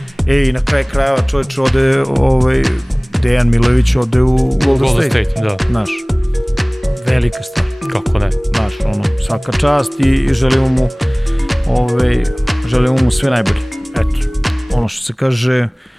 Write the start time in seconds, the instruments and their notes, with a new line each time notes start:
0.08 closed hi-hat, shaker
0.19 sub bass D#1, kick, closed hi-hat, shaker
0.33 shaker
0.44 shaker
0.57 sub bass D#1, closed hi-hat, shaker
0.68 kick, clap, closed hi-hat, shaker
0.82 closed hi-hat, shaker
0.93 sub bass D#1, mid tom, shaker
1.06 closed hi-hat, shaker
1.17 kick, clap, closed hi-hat, shaker
1.31 sub bass D#1, closed hi-hat
1.42 mid tom, shaker
1.56 closed hi-hat, shaker
1.67 sub bass D#1, kick, clap, closed hi-hat, shaker
1.80 closed hi-hat
1.92 shaker
2.05 closed hi-hat, shaker
2.16 sub bass D#1, kick, closed hi-hat, shaker
2.30 shaker
2.41 kick, shaker
2.54 sub bass D#1, closed hi-hat, shaker
2.65 kick, clap, closed hi-hat, shaker
2.79 closed hi-hat, shaker
2.90 sub bass D#1, mid tom, shaker
3.03 closed hi-hat, shaker
3.14 kick, clap, closed hi-hat, mid tom, shaker
3.28 sub bass D#1, closed hi-hat
3.40 shaker
3.53 closed hi-hat, shaker
3.64 sub bass A#1, kick, clap, closed hi-hat, shaker
3.77 closed hi-hat
3.89 mid tom, shaker
4.02 closed hi-hat, shaker
4.13 sub bass D#1, marimba F#4, kick, closed hi-hat, shaker
4.27 shaker
4.37 marimba A#4, shaker
4.51 sub bass D#1, closed hi-hat, shaker
4.62 marimba F#4, kick, clap, closed hi-hat, shaker
4.76 closed hi-hat, shaker
4.87 sub bass D#1, marimba C#5, mid tom, shaker
5.00 closed hi-hat, shaker
5.11 marimba A#4, kick, clap, closed hi-hat, shaker
5.25 sub bass D#1, closed hi-hat
5.36 marimba E5, mid tom, shaker
5.49 closed hi-hat, shaker
5.60 sub bass D#1, marimba F#4, kick, clap, closed hi-hat, shaker
5.74 closed hi-hat
5.85 marimba E4, shaker
5.98 closed hi-hat, shaker
6.09 sub bass D#1, marimba F#4, kick, closed hi-hat, shaker
6.24 shaker
6.34 marimba A#4, shaker
6.47 sub bass D#1, closed hi-hat, shaker
6.58 marimba F#4, kick, clap, closed hi-hat, shaker
6.72 closed hi-hat, shaker
6.83 sub bass D#1, marimba C#5, mid tom, shaker
6.97 closed hi-hat, shaker
7.08 marimba A#4, kick, clap, closed hi-hat, mid tom, shaker
7.21 sub bass D#1, closed hi-hat
7.32 marimba E5, shaker
7.46 closed hi-hat, shaker
7.57 sub bass D#1, marimba F#4, kick, clap, closed hi-hat, shaker
7.70 closed hi-hat
7.81 marimba E4, mid tom, shaker
7.95 closed hi-hat, shaker
8.06 sub bass D#1, marimba F#4, kick, closed hi-hat, shaker
8.20 shaker
8.31 marimba A#4, shaker
8.44 sub bass D#1, closed hi-hat, shaker
8.55 marimba F#4, kick, clap, closed hi-hat, shaker
8.69 closed hi-hat, shaker
8.80 sub bass D#1, marimba C#5, mid tom, shaker
8.93 closed hi-hat, shaker
9.04 marimba A#4, kick, clap, closed hi-hat, shaker
9.18 sub bass D#1, closed hi-hat
9.29 marimba E5, mid tom, shaker
9.43 closed hi-hat, shaker
9.54 sub bass D#1, marimba F#4, kick, clap, closed hi-hat, shaker
9.67 closed hi-hat
9.78 marimba E4, shaker
9.92 closed hi-hat, shaker
10.03 sub bass D#1, marimba F#4, kick, closed hi-hat, shaker
10.16 closed hi-hat, shaker
10.27 marimba A#4, kick, shaker
10.41 sub bass D#1, closed hi-hat, shaker
10.52 marimba F#4, kick, clap, closed hi-hat, shaker
10.65 closed hi-hat, shaker
10.76 sub bass D#1, marimba C#5, mid tom, shaker
10.90 closed hi-hat, shaker
11.01 marimba A#4, kick, clap, closed hi-hat, mid tom, shaker
11.14 sub bass D#1, closed hi-hat, shaker
11.26 marimba E4, shaker
11.39 marimba C#4, closed hi-hat, shaker
11.50 sub bass D#1, marimba C#5, kick, clap, closed hi-hat, shaker
11.64 closed hi-hat, shaker
11.75 marimba F#5, mid tom, shaker
11.88 marimba A#4, closed hi-hat, shaker
11.99 sub bass D#1, marimba D#4, kick, closed hi-hat, shaker
12.14 shaker
12.24 marimba G#4, shaker
12.38 sub bass D#1, closed hi-hat, shaker
12.49 marimba D#4, kick, clap, closed hi-hat, shaker
12.62 closed hi-hat, shaker
12.73 sub bass D#1, marimba A#4, mid tom, shaker
12.87 closed hi-hat, shaker
12.98 marimba F#4, kick, clap, closed hi-hat, shaker
13.11 sub bass D#1, closed hi-hat
13.22 marimba C#5, mid tom, shaker
13.36 closed hi-hat, shaker
13.47 sub bass D#1, marimba D#4, kick, clap, closed hi-hat, shaker
13.61 closed hi-hat
13.72 marimba C#4, shaker
13.85 closed hi-hat, shaker
13.96 sub bass D#1, marimba D#4, kick, closed hi-hat, shaker
14.10 shaker
14.21 marimba G#4, shaker
14.34 sub bass D#1, closed hi-hat, shaker
14.45 marimba D#4, kick, clap, closed hi-hat, shaker
14.59 closed hi-hat, shaker
14.70 sub bass D#1, marimba A#4, mid tom, shaker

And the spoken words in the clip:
e, i na kraj krajeva čoveč ode, ovaj, Dejan Milović ode u, u Golden, Golden State. State. da. Znaš, velika stvar. Kako ne? Znaš, ono, svaka čast i želimo mu ove, želimo mu sve najbolje. Eto, ono što se kaže,